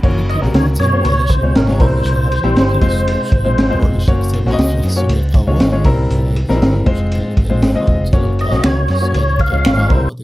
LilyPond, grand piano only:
\new Staff \with { instrumentName = "Grand piano" } { \time 4/4 \key ges \lydian \tempo 4 = 118 <bes des' ges' des''>8 r16 <bes des' ges' bes'>8. r16 <bes des' ges' c''>16 r8. <aes des' f' des''>8 <aes des' f' des''>16 <g c' e' bes'>8~ | <g c' e' bes'>8 r16 <g c' e' g'>8. <aes c' f' c''>4 r16 <aes c' f' c''>8 <aes c' f' c''>8 r16 | <bes des' ges' des''>8 r16 <bes des' ges' des'' ees''>8. r16 <bes des' ges' des''>16 r8. <aes des' f' des''>8 <aes des' f' des''>16 <g c' e' bes'>8~ | <g c' e' bes'>8 r16 <g c' ees' e' bes'>8. <aes c' f' c''>4 r16 <aes c' f' c''>8 <aes c' f' ees''>8 r16 |
<bes des' ges' des''>8 r16 <bes des' ges' des''>8. r16 <bes des' ges' des''>16 r8. <aes des' f' des''>8 <aes des' f' des''>16 <g c' d' e' bes'>8 | }